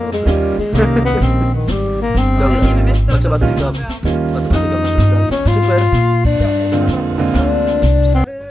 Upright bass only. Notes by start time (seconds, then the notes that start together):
Already playing: F2
0.26 D#2
0.58 muted upright bass stroke
0.72 C2
1.20 A#1
1.67 G#1
2.14 G1
2.62 G#1
3.09 A#1
3.56 C#2
3.87 muted upright bass stroke
4.03 D#2
4.50 F2
4.98 G2
5.30 muted upright bass stroke
5.45 G#2
5.92 A#2
6.39 G2
6.87 F2
7.34 D2
7.82 C2